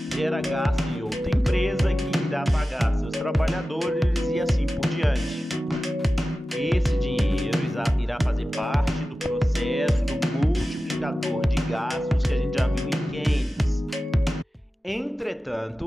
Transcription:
0.11 1.46 D#3 medium
0.11 1.44 F#3 medium
0.11 1.47 B3 medium
0.11 1.47 D#4 medium
0.11 1.46 F#4 loud
0.11 closed hi-hat medium
0.44 0.75 C#5 medium
0.44 closed hi-hat medium
0.65 kick medium
0.78 snare loud
0.78 closed hi-hat medium
1.12 1.31 B4 medium
1.12 closed hi-hat medium
1.33 kick loud
1.45 1.77 C#3 medium
1.45 1.77 F#3 medium
1.45 1.78 G#3 medium
1.45 1.78 C#4 medium
1.45 1.79 F#4 loud
1.45 1.76 B4 medium
1.45 kick loud
1.45 closed hi-hat loud
1.79 2.59 C#3 medium
1.79 2.60 F#3 medium
1.79 2.60 G#3 medium
1.79 2.60 C#4 medium
1.79 2.61 F#4 loud
1.79 2.11 C#5 medium
1.79 kick medium
1.79 closed hi-hat medium
1.99 closed hi-hat medium
2.13 snare loud
2.13 closed hi-hat medium
2.46 kick medium
2.46 open hi-hat medium
2.78 4.15 D#3 medium
2.78 4.13 G#3 medium
2.78 4.14 B3 medium
2.78 4.16 D#4 medium
2.78 4.16 G#4 medium
2.78 kick loud
2.78 closed hi-hat medium
3.14 3.45 C#5 medium
3.14 closed hi-hat medium
3.35 kick medium
3.48 snare loud
3.48 closed hi-hat medium
3.81 3.99 B4 medium
3.81 closed hi-hat medium
4.02 kick loud
4.14 5.09 E3 medium
4.14 5.10 G#3 medium
4.14 5.10 B3 medium
4.14 5.11 C#4 medium
4.14 5.11 E4 loud
4.14 4.47 B4 medium
4.14 closed hi-hat loud
4.49 kick medium
4.49 closed hi-hat medium
4.68 closed hi-hat medium
4.83 snare loud
4.83 closed hi-hat medium
5.03 kick medium
5.14 5.47 E3 medium
5.14 5.48 G#3 medium
5.14 5.48 B3 medium
5.14 5.48 C#4 medium
5.14 5.49 E4 medium
5.14 open hi-hat medium
5.50 6.85 D#3 medium
5.50 6.84 F#3 medium
5.50 6.86 B3 medium
5.50 6.86 D#4 medium
5.50 6.86 F#4 loud
5.50 closed hi-hat medium
5.71 snare soft
5.83 6.15 C#5 medium
5.83 closed hi-hat medium
6.04 kick medium
6.04 closed hi-hat medium
6.18 snare loud
6.18 closed hi-hat medium
6.51 6.70 B4 medium
6.51 closed hi-hat medium
6.72 kick medium
6.84 7.16 C#3 medium
6.84 7.17 F#3 medium
6.84 7.17 G#3 medium
6.84 7.17 C#4 medium
6.84 7.18 F#4 medium
6.84 7.16 B4 medium
6.84 kick loud
6.84 closed hi-hat loud
7.19 7.99 C#3 loud
7.19 7.99 F#3 medium
7.19 7.99 G#3 medium
7.19 8.00 C#4 medium
7.19 8.00 F#4 loud
7.19 7.50 C#5 medium
7.19 kick medium
7.19 closed hi-hat medium
7.38 closed hi-hat medium
7.53 snare loud
7.53 closed hi-hat medium
7.85 kick medium
7.85 closed hi-hat medium
8.18 9.54 D#3 medium
8.18 9.53 G#3 medium
8.18 9.53 B3 medium
8.18 9.55 D#4 medium
8.18 9.55 G#4 medium
8.18 kick loud
8.18 closed hi-hat medium
8.53 8.85 C#5 medium
8.53 closed hi-hat medium
8.74 kick medium
8.87 snare loud
8.87 closed hi-hat medium
9.21 9.39 B4 medium
9.21 closed hi-hat medium
9.42 kick medium
9.53 10.49 E3 medium
9.53 10.49 G#3 medium
9.53 10.50 B3 medium
9.53 10.50 C#4 medium
9.53 10.50 E4 loud
9.53 9.86 B4 medium
9.53 closed hi-hat loud
9.88 10.20 C#5 medium
9.88 kick medium
9.88 closed hi-hat medium
10.08 closed hi-hat medium
10.22 snare loud
10.22 closed hi-hat medium
10.43 kick medium
10.53 10.86 E3 medium
10.53 10.87 G#3 medium
10.53 10.87 B3 medium
10.53 10.88 C#4 medium
10.53 10.88 E4 medium
10.53 open hi-hat medium
10.89 12.24 D#3 medium
10.89 12.23 F#3 medium
10.89 12.25 B3 medium
10.89 12.26 D#4 medium
10.89 12.25 F#4 loud
10.89 closed hi-hat medium
11.23 11.54 C#5 medium
11.23 closed hi-hat medium
11.44 kick medium
11.57 snare loud
11.57 closed hi-hat medium
11.90 12.09 B4 medium
11.90 closed hi-hat medium
12.11 kick medium
12.23 12.56 C#3 medium
12.23 12.56 F#3 medium
12.23 12.57 G#3 medium
12.23 12.57 C#4 medium
12.23 12.57 F#4 loud
12.23 12.54 B4 medium
12.23 kick loud
12.23 closed hi-hat loud
12.58 13.38 C#3 loud
12.58 13.38 F#3 medium
12.58 13.39 G#3 medium
12.58 13.39 C#4 medium
12.58 13.39 F#4 loud
12.58 12.89 C#5 medium
12.58 kick medium
12.58 closed hi-hat medium
12.77 closed hi-hat medium
12.92 snare loud
12.92 closed hi-hat medium
13.25 kick medium
13.25 open hi-hat medium
13.57 14.43 D#3 medium
13.57 14.43 G#3 medium
13.57 14.43 B3 medium
13.57 14.43 D#4 medium
13.57 14.43 G#4 medium
13.57 kick loud
13.57 closed hi-hat medium
13.93 14.23 C#5 medium
13.93 closed hi-hat medium
14.14 kick medium
14.27 snare loud
14.27 closed hi-hat medium

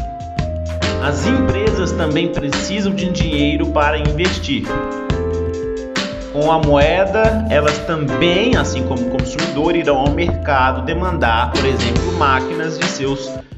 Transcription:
0.00 0.80 C4 medium
0.00 0.83 E4 medium
0.00 0.83 G4 medium
0.00 0.83 A4 medium
0.00 0.39 F5 medium
0.20 0.28 E2 soft
0.20 closed hi-hat soft
0.38 0.77 E2 medium
0.38 1.02 D#5 medium
0.38 kick medium
0.38 closed hi-hat medium
0.65 closed hi-hat medium
0.80 1.57 F2 medium
0.80 1.19 C4 medium
0.80 1.20 D#4 medium
0.80 1.21 G4 medium
0.80 1.21 A4 medium
0.80 snare loud
0.80 clap medium
0.80 closed hi-hat medium
1.04 closed hi-hat soft
1.22 1.62 C4 medium
1.22 1.63 D#4 medium
1.22 1.63 G4 medium
1.22 closed hi-hat medium
1.26 1.64 C5 loud
1.48 closed hi-hat soft
1.65 2.05 E2 loud
1.65 3.20 C4 medium
1.65 3.21 D4 medium
1.65 3.21 G#4 medium
1.65 1.75 A#4 medium
1.65 2.31 C5 loud
1.65 kick loud
1.65 closed hi-hat medium
1.75 3.25 C5 medium
1.90 closed hi-hat soft
2.10 closed hi-hat medium
2.33 2.52 C5 medium
2.33 closed hi-hat medium
2.53 2.76 D5 medium
2.53 snare loud
2.53 clap medium
2.53 closed hi-hat medium
2.77 2.95 D5 medium
2.77 closed hi-hat medium
2.97 3.35 C5 medium
2.97 closed hi-hat medium
3.19 4.06 D2 medium
3.19 kick medium
3.19 closed hi-hat soft
3.37 3.78 E5 medium
3.37 closed hi-hat medium
3.63 closed hi-hat soft
3.81 4.45 D5 medium
3.81 closed hi-hat medium
4.05 4.44 E2 medium
4.05 kick medium
4.05 closed hi-hat soft
4.25 snare loud
4.25 clap medium
4.25 closed hi-hat medium
4.47 closed hi-hat soft
4.65 5.05 C4 medium
4.65 5.06 D4 medium
4.65 closed hi-hat medium
4.69 5.07 G#4 medium
4.69 5.07 C5 loud
4.91 closed hi-hat soft
5.09 5.48 E2 loud
5.09 6.63 C4 medium
5.09 6.64 E4 medium
5.09 6.64 G4 medium
5.09 5.74 A4 loud
5.09 6.65 A4 medium
5.09 kick medium
5.09 closed hi-hat medium
5.33 closed hi-hat soft
5.53 closed hi-hat medium
5.76 5.95 C5 medium
5.76 closed hi-hat soft
5.97 6.19 D5 loud
5.97 snare loud
5.97 clap medium
5.97 closed hi-hat medium
6.20 6.38 C5 medium
6.20 closed hi-hat soft
6.40 6.78 E5 medium
6.40 closed hi-hat medium
6.62 6.80 D2 medium
6.62 kick medium
6.62 closed hi-hat soft
6.80 7.21 G5 medium
6.80 kick medium
6.80 closed hi-hat medium
7.06 7.14 E2 soft
7.06 closed hi-hat soft
7.24 7.62 E2 medium
7.24 7.88 E5 medium
7.24 kick medium
7.24 closed hi-hat medium
7.51 closed hi-hat soft
7.68 snare loud
7.68 clap medium
7.68 closed hi-hat medium
7.90 closed hi-hat soft
8.07 8.48 C4 loud
8.07 8.49 E4 medium
8.07 closed hi-hat medium
8.12 8.49 G4 medium
8.12 8.50 C5 loud
8.34 closed hi-hat soft
8.52 8.91 F2 loud
8.52 10.06 C4 medium
8.52 10.07 E4 medium
8.52 10.07 F4 medium
8.52 10.08 A4 medium
8.52 9.17 C5 loud
8.52 kick loud
8.52 closed hi-hat medium
8.76 closed hi-hat soft
8.96 closed hi-hat medium
9.19 kick medium
9.19 closed hi-hat soft
9.39 9.61 E5 loud
9.39 snare medium
9.39 clap medium
9.39 closed hi-hat medium
9.63 9.81 E5 medium
9.63 closed hi-hat medium
9.83 10.21 C5 medium
9.83 closed hi-hat medium
10.05 10.82 E2 medium
10.05 kick medium
10.05 closed hi-hat soft
10.26 10.64 E5 medium
10.69 11.93 D5 medium
10.93 11.09 D2 medium
11.12 11.49 D#2 medium
11.52 11.91 E2 medium
11.52 11.91 C4 medium
11.52 11.91 E4 medium
11.52 11.92 F4 medium
11.52 11.93 G4 medium
11.52 snare medium
11.79 snare medium
11.95 12.34 F2 loud
11.95 13.40 C4 medium
11.95 13.40 E4 medium
11.95 13.40 G4 medium
11.95 12.60 A4 loud
11.95 13.40 A4 medium
11.95 kick loud
11.95 crash medium
12.19 closed hi-hat soft
12.39 closed hi-hat medium
12.62 12.81 C5 medium
12.62 closed hi-hat soft
12.83 13.05 D5 medium
12.83 snare loud
12.83 clap medium
12.83 closed hi-hat medium
13.06 13.24 C5 medium
13.06 closed hi-hat medium
13.26 13.40 E5 medium
13.26 closed hi-hat medium

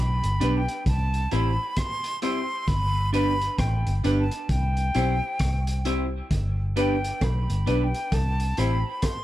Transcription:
0.00 0.20 B1 loud
0.00 0.59 B5 medium
0.24 0.39 G1 medium
0.24 closed hi-hat medium
0.40 0.66 B1 medium
0.40 0.58 B3 loud
0.40 0.60 D4 medium
0.40 0.59 D4 medium
0.40 0.60 G4 medium
0.40 0.59 G4 medium
0.40 0.59 B4 loud
0.40 0.61 B4 medium
0.40 closed hi-hat medium
0.58 0.87 G5 medium
0.68 closed hi-hat medium
0.86 1.26 C2 loud
0.86 1.34 A5 loud
0.86 kick loud
0.86 closed hi-hat medium
1.14 closed hi-hat medium
1.31 1.57 A1 loud
1.31 1.49 C4 medium
1.31 1.51 E4 medium
1.31 1.49 E4 medium
1.31 1.51 G4 medium
1.31 1.50 G4 medium
1.31 1.50 C5 loud
1.31 1.51 C5 medium
1.31 1.80 B5 loud
1.31 closed hi-hat medium
1.77 2.22 C6 loud
1.77 kick loud
1.77 cross-stick loud
1.77 closed hi-hat loud
2.04 closed hi-hat medium
2.22 2.40 C4 loud
2.22 2.42 E4 medium
2.22 2.40 E4 medium
2.22 2.42 G4 medium
2.22 2.40 G4 loud
2.22 2.42 C5 medium
2.22 2.41 C5 loud
2.22 2.69 C6 loud
2.22 closed hi-hat medium
2.68 3.48 G1 loud
2.68 3.13 B5 loud
2.68 kick loud
2.68 closed hi-hat medium
3.13 3.31 B3 loud
3.13 3.32 D4 medium
3.13 3.31 D4 medium
3.13 3.33 G4 medium
3.13 3.31 G4 medium
3.13 3.33 B4 loud
3.13 3.31 B4 loud
3.13 3.60 B5 loud
3.13 closed hi-hat medium
3.41 closed hi-hat medium
3.58 3.83 A1 loud
3.58 3.95 G5 medium
3.58 kick loud
3.58 cross-stick loud
3.58 closed hi-hat medium
3.87 4.02 G1 loud
3.87 closed hi-hat medium
4.04 4.29 G1 medium
4.04 4.21 B3 medium
4.04 4.23 D4 medium
4.04 4.22 D4 medium
4.04 4.22 G4 medium
4.04 4.24 G4 medium
4.04 4.22 B4 loud
4.04 4.24 B4 loud
4.04 closed hi-hat medium
4.20 4.52 A5 medium
4.31 closed hi-hat medium
4.49 4.90 C2 loud
4.49 5.86 G5 medium
4.49 kick loud
4.49 closed hi-hat medium
4.77 closed hi-hat medium
4.95 5.20 B1 medium
4.95 5.12 C4 medium
4.95 5.14 E4 medium
4.95 5.13 E4 medium
4.95 5.13 G4 medium
4.95 5.14 G4 medium
4.95 5.13 C5 loud
4.95 5.15 C5 medium
4.95 closed hi-hat medium
5.39 6.20 C2 medium
5.39 kick loud
5.39 cross-stick loud
5.39 closed hi-hat loud
5.67 5.75 G4 soft
5.67 5.75 C5 soft
5.67 closed hi-hat medium
5.85 6.03 C4 loud
5.85 6.05 E4 medium
5.85 6.03 E4 loud
5.85 6.05 G4 medium
5.85 6.03 G4 loud
5.85 6.05 C5 medium
5.85 6.04 C5 loud
5.85 closed hi-hat medium
6.31 7.11 G1 medium
6.31 kick loud
6.31 closed hi-hat medium
6.76 6.94 B3 medium
6.76 6.94 D4 medium
6.76 6.96 D4 loud
6.76 6.96 G4 medium
6.76 6.94 G4 medium
6.76 6.96 B4 loud
6.76 6.94 B4 loud
6.76 7.25 G5 medium
6.76 closed hi-hat medium
7.04 closed hi-hat medium
7.21 7.46 B1 loud
7.21 7.85 B5 medium
7.21 kick loud
7.21 cross-stick loud
7.21 closed hi-hat medium
7.21 cowbell medium
7.50 7.65 G1 loud
7.50 closed hi-hat medium
7.66 7.92 B1 medium
7.66 7.84 B3 medium
7.66 7.86 D4 medium
7.66 7.85 D4 medium
7.66 7.85 G4 medium
7.66 7.86 G4 medium
7.66 7.87 B4 medium
7.66 7.85 B4 loud
7.66 closed hi-hat medium
7.84 8.15 G5 medium
7.94 closed hi-hat medium
8.12 8.52 C2 loud
8.12 8.61 A5 loud
8.12 kick loud
8.12 closed hi-hat medium
8.12 cowbell medium
8.40 closed hi-hat medium
8.57 8.82 A1 loud
8.57 8.75 C4 loud
8.57 8.75 E4 medium
8.57 8.77 E4 medium
8.57 8.76 G4 medium
8.57 8.77 G4 medium
8.57 8.76 C5 loud
8.57 8.77 C5 medium
8.57 9.06 B5 medium
8.57 closed hi-hat medium
9.02 9.24 C6 loud
9.02 kick loud
9.02 cross-stick loud
9.02 closed hi-hat loud
9.02 cowbell medium

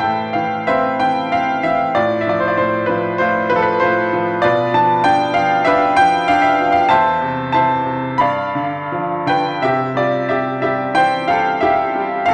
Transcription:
0.00 1.91 A2 soft
0.00 0.34 E3 soft
0.00 1.28 A3 soft
0.00 0.64 B4 medium
0.00 0.64 C5 medium
0.00 0.67 E5 medium
0.00 0.35 G5 medium
0.00 1.97 A5 medium
0.33 0.98 E3 soft
0.33 0.67 F5 medium
0.67 1.30 C4 medium
0.67 1.91 B4 medium
0.67 1.91 C5 medium
0.67 0.97 E5 medium
1.00 1.62 E3 soft
1.00 1.32 G5 medium
1.32 1.94 C4 soft
1.32 1.64 F5 medium
1.63 1.95 E3 soft
1.63 1.96 E5 medium
1.95 2.56 A2 medium
1.95 3.17 F4 medium
1.95 2.21 D5 medium
2.21 2.31 E5 medium
2.27 2.88 F3 soft
2.27 2.39 D5 medium
2.40 2.49 C5 medium
2.48 2.57 D5 medium
2.57 3.19 A2 soft
2.57 2.89 C5 medium
2.86 3.50 F3 soft
2.86 3.16 B4 medium
3.18 3.82 A2 medium
3.18 3.80 F4 medium
3.18 3.52 C5 medium
3.50 4.12 F3 soft
3.50 3.57 B4 medium
3.56 3.64 A4 medium
3.62 3.82 B4 medium
3.80 4.42 A2 medium
3.80 4.39 F4 medium
3.80 4.24 C5 medium
4.13 4.43 F3 medium
4.42 6.87 B2 medium
4.42 5.63 F4 medium
4.42 5.64 B4 medium
4.42 4.74 D5 medium
4.74 5.34 F3 soft
4.74 5.03 A5 medium
5.04 5.65 D4 medium
5.04 5.37 G5 loud
5.34 5.97 F3 soft
5.34 5.64 F5 medium
5.65 6.27 D4 medium
5.65 6.86 B4 medium
5.65 5.98 E5 loud
5.97 6.57 F3 soft
5.97 6.29 G5 loud
6.28 6.89 D4 medium
6.28 6.44 F5 loud
6.42 6.75 E5 medium
6.59 6.89 F3 soft
6.72 6.90 F5 medium
6.89 8.16 E2 medium
6.89 7.53 C5 medium
6.89 7.53 E5 medium
6.89 7.51 A5 loud
7.22 7.84 C3 soft
7.52 8.18 E3 medium
7.52 8.17 C5 medium
7.52 8.17 E5 medium
7.52 8.22 A5 medium
7.86 8.19 C3 soft
8.18 9.58 G2 medium
8.18 9.59 D5 medium
8.18 9.58 F5 medium
8.18 9.22 B5 medium
8.55 9.25 D3 soft
8.92 9.60 F3 soft
9.26 9.61 D3 soft
9.26 9.61 B4 medium
9.26 9.60 G5 medium
9.62 10.27 C3 soft
9.62 9.95 G4 medium
9.62 9.94 E5 medium
9.95 10.60 G3 soft
9.95 10.29 F4 medium
9.95 10.28 D5 medium
10.29 11.58 C3 soft
10.29 10.62 G4 medium
10.29 10.60 E5 medium
10.62 11.26 G3 soft
10.62 10.95 G4 medium
10.62 10.97 E5 medium
10.94 12.23 E3 soft
10.94 11.27 C5 medium
10.94 11.30 G5 medium
11.28 11.94 G3 soft
11.28 11.61 A4 medium
11.28 11.63 F5 medium
11.61 12.26 E4 soft
11.61 12.24 G4 medium
11.61 12.29 E5 medium
11.95 12.27 G3 soft
12.26 12.33 C3 medium
12.26 12.33 A4 medium
12.26 12.33 F5 medium

